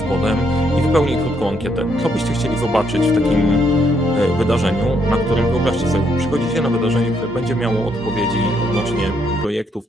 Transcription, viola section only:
X:1
M:3/4
L:1/8
Q:1/4=114
K:Bb
V:1 name="Viola section"
B4 A z | z B2 B2 B | A A2 A2 A | z B F F F F |
F F2 F2 F | [G,F]6 |]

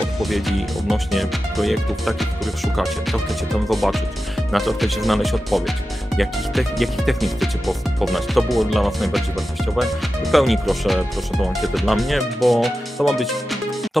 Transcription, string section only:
X:1
M:4/4
L:1/16
Q:1/4=138
K:Ebdor
V:1 name="String section" clef=bass
[E,G,B,F]2 [E,G,B,F]2 [E,G,B,F]2 z2 [E,G,B,F]2 [E,G,B,F]2 z [E,G,B,F]2 [E,G,B,F] | [E,G,B,F]2 [E,G,B,F]2 [E,G,B,F]2 z2 [E,G,B,F]2 [E,G,B,F]2 z [E,G,B,F]2 [E,G,B,F] | [C,A,B,E]2 [C,A,B,E]2 [C,A,B,E]2 z2 [C,A,B,E]2 [C,A,B,E]2 z [C,A,B,E]2 [C,A,B,E] | [C,A,B,E]2 [C,A,B,E]2 [C,A,B,E]2 z2 [C,A,B,E]2 [C,A,B,E]2 z [C,A,B,E]2 [C,A,B,E] |
[D,F,B,F]2 [D,F,B,F]2 [D,F,B,F]2 z2 [D,F,B,F]2 [D,F,B,F]2 z [D,F,B,F]2 [D,F,B,F] | [E,G,B,F]2 [E,G,B,F]2 [E,G,B,F]2 z2 [E,G,B,F]2 [E,G,B,F]2 z [E,G,B,F]2 [E,G,B,F] | [C,F,A,F]2 [C,F,A,F]2 [C,F,A,F]2 z2 [C,F,A,F]2 [C,F,A,F]2 z [C,F,A,F]2 [C,F,A,F] | [C,A,B,E]2 [C,A,B,E]2 [C,A,B,E]2 z2 [C,A,B,E]2 [C,A,B,E]2 z [C,A,B,E]2 [C,A,B,E] |]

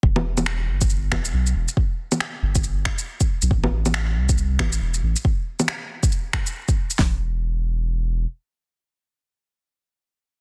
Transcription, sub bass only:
X:1
M:4/4
L:1/16
Q:"Swing 16ths" 1/4=138
K:Em
V:1 name="Sub bass" clef=bass
E,,,6 G,,,4 z2 B,,,2 E,,, z | z6 G,,,4 z4 z B,,, | z6 C,,4 A,,,2 E,,,2 A,,, z | z16 |
E,,,12 z4 | z16 |]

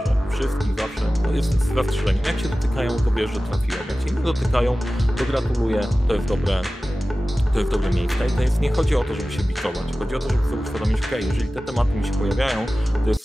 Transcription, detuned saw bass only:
X:1
M:4/4
L:1/8
Q:1/4=164
K:Gdor
V:1 name="Detuned saw bass" clef=bass
G,,,3 z2 A,,,3 | G,,,3 B,,,3 B,,,2 | B,,,3 z2 C,,3 | B,,,3 B,,,3 B,,,2 |
F,,,3 z2 G,,,3 | F,,,3 A,,,3 A,,,2 | D,,3 z2 E,,,3 | D,,3 z2 C,, z2 |
G,,,3 z2 A,,,3 |]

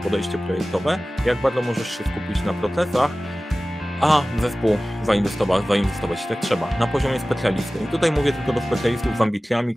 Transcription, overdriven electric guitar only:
X:1
M:4/4
L:1/8
Q:1/4=103
K:Dm
V:1 name="Overdriven electric guitar"
F,2 A, D A c D A | F,2 A, D A c D B,, | B,,2 D, B, C F B, C | B,,2 D, B, C F B, C |]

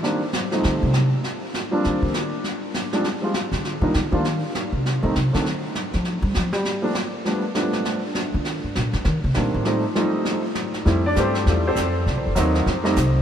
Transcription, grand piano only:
X:1
M:4/4
L:1/8
Q:"Swing" 1/4=200
K:F
V:1 name="Grand piano"
z8 | [K:Bb] z8 | z8 | z8 |
z8 | z8 | z8 | z8 |
z8 | [K:F] z [Dd] [Ac]2 [A,EFA] [CGAc]3 | z8 |]
V:2 name="Grand piano"
[_E,G,B,CD] z2 [F,G,A,C_E]3 z2 | [K:Bb] z3 [F,G,B,CD]3 z2 | z3 [F,G,_A,CD] z [F,G,A,CF] z2 | z [F,G,B,DE] z [F,G,B,DF] z4 |
z [E,G,A,CE] z [E,_G,A,CD] z4 | z4 z [F,G,A,B,D] z2 | [F,G,A,=B,D] z [F,G,A,B,D]3 z3 | z6 [E,G,B,CD]2 |
[F,G,A,CE] z [F,G,A,CE]3 z3 | [K:F] [G,A,CE] z [G,A,CG]3 z3 | z2 [_G,B,C_E]2 z [=G,A,CE] z2 |]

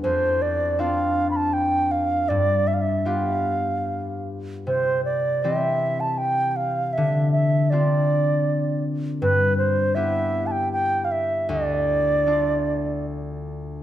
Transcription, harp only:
X:1
M:3/4
L:1/8
Q:1/4=79
K:Ddor
V:1 name="Harp"
F,,2 [CDF]4 | G,,2 [B,FG]4 | C,2 [E,CG]4 | D,2 [CDF]4 |
G,,2 [B,EG]4 | D,,2 [A,DF]4 |]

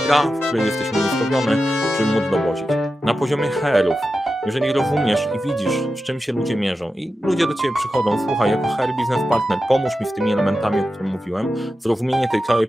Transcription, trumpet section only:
X:1
M:4/4
L:1/8
Q:1/4=172
K:D
V:1 name="Trumpet section"
[_Bd] z [=ce] [Ac]2 [GB]2 [Ac] | [Ac]6 z2 | z8 | z8 |
z8 | z8 | z8 | z8 |
z8 |]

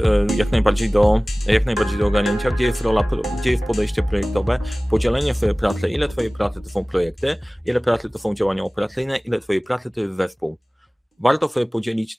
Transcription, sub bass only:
X:1
M:4/4
L:1/16
Q:"Swing 16ths" 1/4=122
K:Cm
V:1 name="Sub bass" clef=bass
F,,,8- F,,,2 F,,,4 B,,,2 | F,,,8- F,,,2 G,,,3 A,,,3 | C,,8- C,,2 C,,4 F,,2 | C,,8- C,,2 D,,3 E,,3 |
C,,8- C,,2 C,,4 F,,2 | C,,8- C,,2 G,,,2 z3 B,,, |]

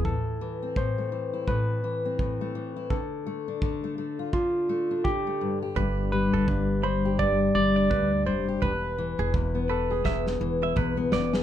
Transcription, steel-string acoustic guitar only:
X:1
M:4/4
L:1/16
Q:"Swing 16ths" 1/4=84
K:Am
V:1 name="Steel-string acoustic guitar" clef=bass
A,,2 E, C A,, A, E, E A,,2 E, C A,, A, E, E | D,2 A, D D, A, A, F D,2 A, D D, A, G,, G | G,,2 G, D G,,2 G, G G,,2 G, D G,,2 G, G | E,,2 E, E E,, B, E, ^G E,,2 E, E E,, B, E, G |]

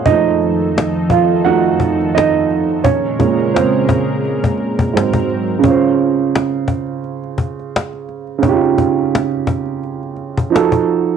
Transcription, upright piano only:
X:1
M:4/4
L:1/8
Q:"Swing 16ths" 1/4=86
K:Fphr
V:1 name="Upright piano"
e3 [Ff] [Gg]2 [Ee]2 | [Dd]2 [Cc]4- [Cc] z | [K:Dblyd] [D,DFc]8 | [D,DEFG]6 [F,E_G=A]2 |]
V:2 name="Upright piano" clef=bass
[F,=A,E]3 z [F,A,E] z3 | z [B,,A,D] z4 [A,,G,C] z | [K:Dblyd] z8 | z8 |]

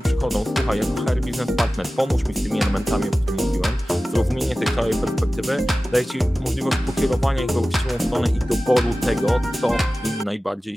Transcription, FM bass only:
X:1
M:4/4
L:1/16
Q:"Swing 16ths" 1/4=117
K:Cm
V:1 name="FM bass" clef=bass
C,, z G,,, z3 G,,, z4 G,,, z4 | C,, z G,,, z3 G,,, z3 G,,,3 z F,, z | F,, z C,, z3 F,,, z4 F,,, z4 | F,, z C,, z3 F,,, z3 F,,3 z F,,, F,, |
C,, z G,,, z3 G,,, z4 G,,, z4 |]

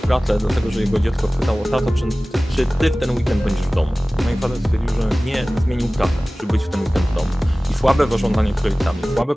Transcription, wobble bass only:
X:1
M:4/4
L:1/16
Q:"Swing 16ths" 1/4=130
K:Ebmix
V:1 name="Wobble bass" clef=bass
z4 z E,,,3 z6 F,,, F,,,- | F,,,3 z6 F,,,4 z3 | z4 z E,,,3 z6 F,,, F,,,- | F,,,3 z4 z F,,3 z4 z |
z4 z E,,,3 z6 F,,, F,,, |]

